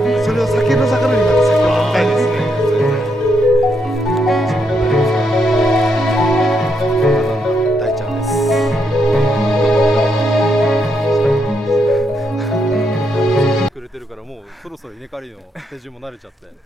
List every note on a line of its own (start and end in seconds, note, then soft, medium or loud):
0.00 3.51 A2 medium
0.00 3.38 D#4 medium
0.00 3.39 D#4 medium
0.00 0.11 G#4 medium
0.00 3.38 B4 medium
0.00 0.11 F#5 medium
0.04 0.20 B3 medium
0.04 0.32 B4 medium
0.04 0.32 D#5 medium
0.26 0.42 D#3 medium
0.47 0.74 G#4 medium
0.47 0.75 A4 medium
0.67 0.83 C#3 medium
0.67 0.96 G#4 medium
0.67 0.96 B4 medium
1.11 1.38 G#4 medium
1.11 1.38 A4 medium
1.31 1.59 A4 medium
1.31 1.59 B4 medium
1.52 1.80 D#5 medium
1.95 2.11 F#3 medium
1.95 2.22 G#4 medium
1.95 2.22 F#5 medium
2.15 2.32 B3 medium
2.15 2.43 B4 medium
2.15 2.43 D#5 medium
2.38 2.53 D#3 medium
2.57 2.86 G#4 medium
2.57 2.85 A4 medium
2.79 2.95 C#3 medium
2.79 3.07 G#4 medium
2.79 3.07 B4 medium
3.21 3.49 G#4 medium
3.21 3.49 A4 medium
3.42 3.70 A4 medium
3.42 3.70 B4 medium
3.63 7.74 A2 medium
3.63 7.61 E4 medium
3.63 7.61 F#4 medium
3.63 3.91 F#5 medium
3.85 4.12 C#4 medium
4.05 4.22 E3 medium
4.05 4.34 F#4 medium
4.05 4.33 A5 medium
4.26 4.43 C#4 medium
4.26 4.55 C#5 medium
4.26 4.54 F#5 medium
4.48 4.64 D#3 medium
4.69 4.97 F#4 medium
4.69 4.97 C#5 medium
4.90 5.06 C#3 medium
4.90 5.18 A4 medium
4.90 5.18 C#5 medium
5.33 5.60 F#4 medium
5.33 5.60 C#5 medium
5.53 5.81 A4 medium
5.53 5.81 D#5 loud
5.74 6.02 F#5 loud
5.96 6.24 C#4 medium
6.17 6.33 E3 medium
6.17 6.45 F#4 medium
6.17 6.45 A5 medium
6.37 6.54 C#4 medium
6.37 6.66 C#5 medium
6.37 6.66 F#5 medium
6.60 6.76 D#3 medium
6.80 7.08 F#4 medium
6.80 7.08 C#5 medium
7.02 7.18 C#3 medium
7.02 7.29 A4 medium
7.02 7.30 C#5 medium
7.45 7.72 F#4 medium
7.45 7.72 C#5 medium
7.65 7.93 A4 medium
7.65 7.93 D#5 medium
7.86 11.96 A2 medium
7.86 11.84 D#4 medium
7.86 11.84 G#4 medium
7.86 8.14 E5 medium
8.08 8.35 C#4 medium
8.27 8.45 E3 medium
8.27 8.56 G#4 medium
8.27 8.56 G#5 medium
8.49 8.66 C#4 medium
8.49 8.77 C#5 medium
8.49 8.77 E5 medium
8.71 8.87 D#3 medium
8.91 9.20 G#4 medium
8.91 9.19 B4 medium
9.13 9.29 C#3 medium
9.13 9.41 G#4 medium
9.13 9.41 C#5 medium
9.35 9.50 G#3 medium
9.55 9.83 G#4 medium
9.55 9.83 B4 medium
9.77 10.04 B4 medium
9.77 10.04 C#5 medium
9.97 10.25 E5 medium
10.19 10.46 C#4 medium
10.39 10.56 E3 medium
10.39 10.67 G#4 medium
10.39 10.67 G#5 medium
10.61 10.77 C#4 medium
10.61 10.89 C#5 medium
10.61 10.88 E5 medium
10.83 10.98 D#3 medium
11.03 11.31 G#4 medium
11.03 11.31 B4 medium
11.24 11.40 C#3 medium
11.24 11.52 G#4 medium
11.24 11.52 C#5 medium
11.46 11.61 G#3 medium
11.66 11.94 G#4 medium
11.66 11.94 B4 medium
11.88 12.15 B4 medium
11.88 12.15 C#5 medium
12.09 13.68 A2 medium
12.09 13.68 C#4 medium
12.09 13.68 G#4 medium
12.09 12.37 D#5 medium
12.31 12.58 C#4 medium
12.51 12.67 E3 medium
12.51 12.79 F#4 medium
12.51 12.79 E5 medium
12.72 12.88 A3 medium
12.72 13.00 A4 medium
12.72 13.00 D#5 medium
12.93 13.09 D#3 medium
13.14 13.42 F#4 medium
13.14 13.42 A4 medium
13.35 13.51 C#3 medium
13.35 13.63 G#4 medium
13.35 13.63 A4 medium
13.57 13.68 F#3 medium